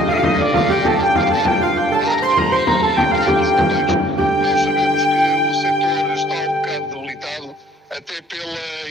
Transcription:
Already playing: G2 D3
0.07 F4 F5
0.13 F4 D#5
0.17 F5
0.22 D#4 D#5, frame drum
0.36 D4 D#5
0.41 D5
0.53 G2 D3 F4 F5, frame drum
0.69 G4 G5
0.85 A4 A5, frame drum
1.00 G4 G5
1.15 F4 F5, frame drum
1.30 A4 A5
1.45 G4 G5, frame drum
1.60 F4 F5, frame drum
1.76 G4 G5
1.91 A4 A5
2.06 A#4 A#5
2.22 C5 C6
2.37 A#4 A#5, frame drum
2.51 C5 C6, frame drum
2.66 A#4 A#5, frame drum
2.82 A4 A5
2.97 G5, frame drum
3.11 F4 F5
3.27 G4 G5, frame drum
3.44 frame drum
3.59 frame drum
3.89 frame drum
4.18 G2 D3 G4 G5, frame drum

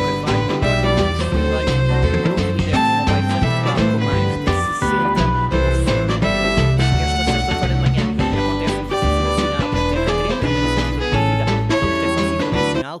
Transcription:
Already playing: G1 D3 G3 B3 E4 G4 B4
0.26 A1 D3 G3 B3 E4 G4 B4, snare, hi-hat pedal
0.47 G3 B3 D4 E4 G4, muted upright bass stroke, snare
0.62 B1 G3 B3 E4 G4 E5, brush sweep, kick
0.82 G3 B3 D4 E4 G4 D5
0.97 E2 G3 B3 E4 G4, snare, hi-hat pedal
1.19 F#3 C5, snare
1.32 D2 D3 A3 C4 F#4 A4, brush sweep, kick
1.66 C2 D3 A3 C4 F#4 A4, snare, hi-hat pedal
1.88 F#3 A3 C4 D4 F#4
2.02 E2 D3 A3 C4 F#4 A4
2.14 high tom
2.22 F#3 A3 C4 D4 E4, muted upright bass stroke, high tom
2.37 F#2 D3 A3 C4 F#4 A4, snare, hi-hat pedal
2.59 kick, crash
2.72 A2 E3 G3 C4 E4 A4 A5, brush sweep, kick
3.07 G2 E3 G3 C4 E4 A4 G5, snare, hi-hat pedal
3.29 snare
3.41 B2 E3 G3 C4 E4 A4 E5, brush sweep, kick
3.63 F#3 G3 A3 C4 E4 G4 D5
3.75 A2 E3 G3 C4 E4 A4 C5, snare, hi-hat pedal
3.80 E3
4.00 D3 B4
4.11 G2 D3 F3 B3 D4 G4, brush sweep, kick
4.35 muted upright bass stroke
4.46 F2 D3 F3 B3 D4 G4 D5, snare, hi-hat pedal
4.70 muted upright bass stroke
4.81 D2 D3 F3 B3 D4 G4 B4, brush sweep, kick
5.03 G3 B3 D4 F4 G4
5.16 B1 D3 F3 B3 D4 G4 B4, snare, hi-hat pedal
5.51 C2 C3 E3 G3 C4 E4 A4 C5, brush sweep, kick
5.86 A1 C3 E3 G3 C4 E4 A4 C5, snare, hi-hat pedal
6.09 F#3 D5, snare
6.22 G1 C3 E3 G3 C4 E4 A4 E5, brush sweep, kick
6.43 G3 A3 C4 E4 G4
6.57 C2 C3 E3 G3 C4 E4 A4, snare, hi-hat pedal
6.79 A3 F#5, snare
6.92 D2 D3 F#3 A3 D4 F#4, brush sweep, kick
7.26 B1 D3 F#3 A3 D4 F#4, snare, hi-hat pedal
7.48 F#3 A3 D4 F#4 A4, muted upright bass stroke, floor tom
7.62 C2 D3 F#3 A3 D4 F#4, mid tom
7.86 mid tom
7.97 D2 D3 F#3 A3 D4 F#4, snare, hi-hat pedal
8.17 G3 B3 C4 D4 G4 A4, kick, crash
8.32 G1 D3 G3 B3 D4 G4 B4, brush sweep, kick
8.67 D3 G3 B3 D4 G4, snare, hi-hat pedal
8.90 G4 D5
9.02 D2 D3 G3 B3 D4 G4, brush sweep, kick
9.23 B3 D4 G4 B4
9.37 D3 G3 B3 D4 G4, snare, hi-hat pedal
9.59 D4 B4, kick, snare
9.72 E1 E3 B3 D4 G#4 B4, brush sweep, kick
9.95 E4 C5
10.06 E3 B3 D4 G#4 D5, snare, hi-hat pedal
10.29 E4 C5, snare
10.42 B1 E3 B3 D4 G#4 B4, brush sweep, kick
10.63 B3 D4 E4 G#4
10.76 E3 B3 D4 G#4, snare, hi-hat pedal
11.00 B3 G#4
11.12 A1 E3 G3 C#4 E4 A4, brush sweep, kick
11.47 E3 G3 C#4 E4 A4, snare, hi-hat pedal
11.69 E4 C#5, snare
11.82 E2 E3 G3 C#4 E4 A4, brush sweep, kick
12.03 A3 C#4 E4 G4
12.17 E3 G3 C#4 E4 A4, snare, hi-hat pedal
12.39 D4 B4, snare
12.51 D2 D3 F#3 A3 D4 E4 F#4 B4, brush sweep, kick
12.75 E4 C5

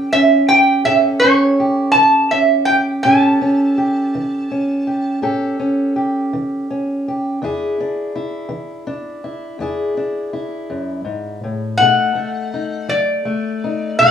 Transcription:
Already playing: E3 C#4 G4 A4 G5
0.13 C#4 E5
0.49 G4 G5
0.84 A2 C#4 G4 A4 E5
1.20 C#5
1.24 C#4
1.60 G4
1.92 E3 A5
2.31 C#4 E5
2.65 G5
2.70 G4
3.03 A2 C#4 G4 A4 A5
3.42 C#4
3.78 G4
4.15 E3
4.51 C#4
4.87 G4
5.22 A2 C#4 G4 A4
5.60 C#4
5.96 G4
6.33 E3
6.70 C#4
7.08 G4
7.42 E2 D4 E4 G#4
7.80 D4
8.16 E4
8.49 E3
8.87 D4
9.24 E4
9.59 E2 D4 E4 G#4
9.97 D4
10.33 E4
10.70 F#2
11.05 G#2
11.44 A2
11.77 B2 A3 F#5
11.82 D#4 A4
12.15 A3
12.54 D#4
12.89 F#3 D5
13.25 A3
13.64 D#4
13.99 B2 A3 D#4 A4 F#5

